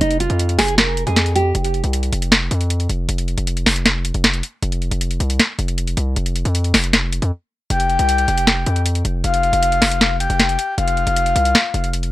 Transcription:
0.01 0.29 F1 loud
0.01 0.19 D#4 medium
0.01 closed hi-hat medium
0.11 closed hi-hat medium
0.20 0.56 F4 medium
0.20 closed hi-hat medium
0.30 0.58 F2 loud
0.30 closed hi-hat medium
0.39 closed hi-hat medium
0.49 closed hi-hat medium
0.59 1.05 F1 loud
0.59 0.76 G#4 medium
0.59 snare medium
0.59 open hi-hat medium
0.68 closed hi-hat medium
0.78 1.05 A#4 medium
0.78 snare loud
0.78 closed hi-hat medium
0.97 closed hi-hat medium
1.07 1.53 F2 loud
1.07 1.34 G#4 medium
1.07 closed hi-hat medium
1.16 snare loud
1.16 closed hi-hat medium
1.26 closed hi-hat medium
1.36 1.53 G4 medium
1.36 closed hi-hat medium
1.55 1.83 F1 loud
1.55 closed hi-hat medium
1.64 closed hi-hat medium
1.74 closed hi-hat soft
1.84 2.11 C2 loud
1.84 closed hi-hat medium
1.93 closed hi-hat medium
2.03 closed hi-hat medium
2.13 2.49 F1 loud
2.13 closed hi-hat medium
2.22 closed hi-hat medium
2.32 snare loud
2.32 closed hi-hat medium
2.51 2.88 F2 loud
2.51 closed hi-hat medium
2.61 closed hi-hat medium
2.70 closed hi-hat medium
2.80 closed hi-hat medium
2.89 3.08 F1 loud
2.89 closed hi-hat medium
3.09 3.36 F1 loud
3.09 closed hi-hat medium
3.18 closed hi-hat medium
3.28 closed hi-hat soft
3.38 3.65 F1 loud
3.38 closed hi-hat medium
3.47 closed hi-hat medium
3.57 closed hi-hat medium
3.66 4.13 F1 loud
3.66 snare medium
3.66 open hi-hat medium
3.76 closed hi-hat medium
3.86 snare loud
3.86 closed hi-hat medium
4.05 closed hi-hat medium
4.14 4.42 F1 loud
4.14 closed hi-hat medium
4.24 snare loud
4.24 closed hi-hat medium
4.34 closed hi-hat medium
4.43 closed hi-hat medium
4.63 4.90 F1 loud
4.63 closed hi-hat medium
4.72 closed hi-hat medium
4.82 closed hi-hat soft
4.91 5.19 F1 loud
4.91 closed hi-hat medium
5.01 closed hi-hat medium
5.11 closed hi-hat medium
5.20 5.39 C2 loud
5.20 closed hi-hat medium
5.30 closed hi-hat medium
5.40 snare loud
5.40 closed hi-hat medium
5.59 5.96 F1 loud
5.59 closed hi-hat medium
5.68 closed hi-hat medium
5.78 closed hi-hat medium
5.87 closed hi-hat medium
5.97 6.16 C2 loud
5.97 closed hi-hat medium
6.16 6.44 F1 loud
6.16 closed hi-hat medium
6.26 closed hi-hat medium
6.36 closed hi-hat medium
6.45 6.73 F2 loud
6.45 closed hi-hat medium
6.55 closed hi-hat medium
6.64 closed hi-hat medium
6.74 7.20 F1 loud
6.74 snare medium
6.74 open hi-hat medium
6.84 closed hi-hat medium
6.93 snare loud
6.93 closed hi-hat medium
7.13 closed hi-hat medium
7.22 7.31 F2 loud
7.22 closed hi-hat medium
7.70 7.98 F1 loud
7.70 8.82 G5 loud
7.70 closed hi-hat medium
7.80 closed hi-hat medium
7.90 closed hi-hat soft
7.99 8.27 C2 loud
7.99 closed hi-hat medium
8.09 closed hi-hat medium
8.18 closed hi-hat medium
8.28 8.65 F1 loud
8.28 closed hi-hat medium
8.38 closed hi-hat medium
8.47 snare loud
8.47 closed hi-hat medium
8.66 9.03 F2 loud
8.66 closed hi-hat medium
8.76 closed hi-hat medium
8.86 closed hi-hat medium
8.95 closed hi-hat medium
9.05 9.23 F1 loud
9.05 closed hi-hat medium
9.24 9.52 F1 loud
9.24 10.16 F5 loud
9.24 closed hi-hat medium
9.34 closed hi-hat medium
9.43 closed hi-hat soft
9.53 9.81 F1 loud
9.53 closed hi-hat medium
9.63 closed hi-hat medium
9.72 closed hi-hat medium
9.82 10.28 F1 loud
9.82 snare medium
9.82 open hi-hat medium
9.91 closed hi-hat medium
10.01 snare loud
10.01 closed hi-hat medium
10.20 10.74 G5 medium
10.20 closed hi-hat medium
10.30 10.58 F1 loud
10.30 closed hi-hat medium
10.40 snare loud
10.40 closed hi-hat medium
10.49 closed hi-hat medium
10.59 closed hi-hat medium
10.78 11.06 F1 loud
10.78 11.89 F5 loud
10.78 closed hi-hat medium
10.88 closed hi-hat medium
10.97 closed hi-hat soft
11.07 11.34 F1 loud
11.07 closed hi-hat medium
11.16 closed hi-hat medium
11.26 closed hi-hat medium
11.36 11.54 C2 loud
11.36 closed hi-hat medium
11.45 closed hi-hat medium
11.55 snare loud
11.55 closed hi-hat medium
11.74 12.11 F1 loud
11.74 closed hi-hat medium
11.84 closed hi-hat medium
11.93 closed hi-hat medium
12.03 closed hi-hat medium

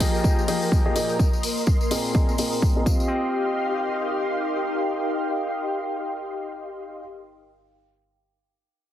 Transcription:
0.00 1.18 F3 medium
0.00 0.22 F3 medium
0.00 0.22 A#3 medium
0.00 1.97 F4 medium
0.00 0.22 G4 medium
0.00 0.22 G#4 medium
0.00 2.83 A#4 medium
0.00 2.83 D#5 medium
0.00 0.22 D#5 medium
0.00 1.18 G5 medium
0.00 1.18 A#5 medium
0.00 kick medium
0.00 open hi-hat loud
0.00 tambourine loud
0.10 1.96 C5 medium
0.15 tambourine soft
0.24 0.40 F3 medium
0.24 0.40 G4 medium
0.24 0.40 G#4 medium
0.24 0.40 D#5 medium
0.24 kick loud
0.24 tambourine medium
0.39 tambourine soft
0.48 0.82 F3 medium
0.48 0.82 A#3 medium
0.48 0.82 G4 medium
0.48 0.82 G#4 medium
0.48 0.82 D#5 medium
0.48 open hi-hat loud
0.48 tambourine medium
0.62 tambourine soft
0.72 kick loud
0.72 tambourine soft
0.86 0.93 F3 medium
0.86 0.93 A#3 medium
0.86 0.93 G4 medium
0.86 0.93 G#4 medium
0.86 0.93 D#5 medium
0.96 1.18 A#2 medium
0.96 1.18 A#3 medium
0.96 1.18 G4 medium
0.96 1.18 G#4 medium
0.96 1.18 D#5 medium
0.96 open hi-hat loud
0.96 tambourine medium
1.09 tambourine soft
1.19 2.85 A#3 medium
1.19 2.86 A#4 medium
1.19 2.85 C6 medium
1.19 kick loud
1.19 tambourine soft
1.33 tambourine soft
1.43 open hi-hat loud
1.43 tambourine medium
1.57 2.86 C6 medium
1.57 tambourine soft
1.65 2.86 F5 medium
1.65 kick loud
1.65 tambourine medium
1.81 tambourine soft
1.91 2.12 A#2 medium
1.91 2.12 C4 medium
1.91 2.12 G#4 medium
1.91 2.12 A#4 medium
1.91 2.12 D#5 medium
1.91 open hi-hat loud
1.91 tambourine medium
2.05 2.86 D#6 medium
2.05 tambourine soft
2.15 2.30 A#2 medium
2.15 2.30 C4 medium
2.15 2.31 G#4 medium
2.15 2.30 A#4 medium
2.15 2.30 D#5 medium
2.15 kick loud
2.15 tambourine soft
2.29 tambourine soft
2.38 2.73 A#2 medium
2.38 2.73 C4 medium
2.38 2.73 G#4 medium
2.38 2.73 A#4 medium
2.38 2.73 D#5 medium
2.38 open hi-hat loud
2.38 tambourine medium
2.53 tambourine soft
2.62 kick loud
2.62 tambourine medium
2.76 2.84 A#2 medium
2.76 2.84 C4 medium
2.76 2.84 G#4 medium
2.76 2.84 A#4 medium
2.76 2.84 D#5 medium
2.86 7.00 C4 medium
2.86 7.00 D#4 medium
2.86 7.00 F4 medium
2.86 7.00 G4 medium
2.86 7.00 D#5 medium
2.86 7.00 F5 medium
2.86 7.00 C6 medium
2.86 kick loud
2.86 tambourine medium
2.94 7.08 A#4 medium
3.00 tambourine soft
3.26 7.40 F5 medium
3.32 7.46 G5 medium

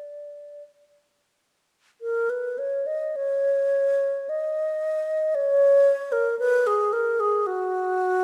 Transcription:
0.00 0.63 D5 medium
2.01 2.31 A#4 medium
2.30 2.60 B4 medium
2.58 2.88 C#5 medium
2.86 3.17 D#5 medium
3.16 4.31 C#5 loud
4.29 5.36 D#5 medium
5.35 6.14 C#5 loud
6.12 6.38 A#4 medium
6.39 6.68 B4 loud
6.67 6.94 G#4 medium
6.93 7.21 A#4 medium
7.20 7.48 G#4 medium
7.47 8.23 F#4 loud

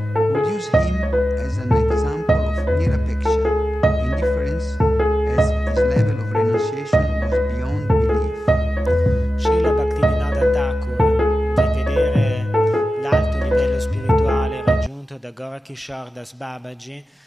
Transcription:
0.00 0.33 G#2 loud
0.00 0.12 B4 medium
0.15 0.31 A4 medium
0.35 0.71 G#4 medium
0.74 1.53 C#2 loud
0.74 1.01 D#5 loud
1.03 1.11 C#5 medium
1.13 1.67 B4 medium
1.51 1.70 G#2 loud
1.71 2.08 C#2 loud
1.71 1.86 A4 medium
1.90 2.26 G#4 medium
2.29 2.69 C#2 loud
2.29 2.56 D#5 loud
2.58 2.65 C#5 medium
2.67 2.86 E2 loud
2.67 3.22 B4 medium
2.87 3.79 C#2 loud
3.25 3.41 A4 medium
3.45 3.81 G#4 medium
3.83 4.76 C#2 loud
3.83 4.11 D#5 loud
4.13 4.20 C#5 medium
4.22 4.77 B4 medium
4.80 5.36 C#2 loud
4.80 4.96 A4 medium
4.99 5.36 G#4 medium
5.38 5.94 C#2 loud
5.38 5.65 D#5 loud
5.67 5.75 C#5 medium
5.77 6.31 B4 medium
5.96 6.52 G#2 loud
6.35 6.50 A4 medium
6.54 6.91 G#4 medium
6.93 7.72 C#2 loud
6.93 7.20 D#5 loud
7.22 7.30 C#5 medium
7.32 7.86 B4 medium
7.70 7.89 G#2 loud
7.90 8.27 C#2 loud
7.90 8.05 A4 medium
8.09 8.46 G#4 medium
8.48 8.88 C#2 loud
8.48 8.75 D#5 loud
8.77 8.85 C#5 medium
8.86 9.05 E2 loud
8.86 9.41 B4 medium
9.06 9.99 C#2 loud
9.45 9.60 A4 medium
9.64 10.00 G#4 medium
10.03 10.96 C#2 loud
10.03 10.30 D#5 loud
10.32 10.40 C#5 medium
10.41 10.96 B4 medium
10.99 11.55 C#2 loud
10.99 11.15 A4 medium
11.19 11.55 G#4 medium
11.57 12.13 C#2 loud
11.57 11.85 D#5 loud
11.86 11.94 C#5 medium
11.96 12.51 B4 medium
12.16 12.71 G#2 loud
12.54 12.70 A4 medium
12.74 13.10 G#4 medium
13.12 13.91 C#2 loud
13.12 13.40 D#5 loud
13.41 13.49 C#5 medium
13.51 14.06 B4 medium
13.90 14.08 G#2 loud
14.09 14.46 C#2 loud
14.09 14.25 A4 medium
14.29 14.65 G#4 medium
14.67 14.87 C#2 loud
14.67 14.87 D#5 loud

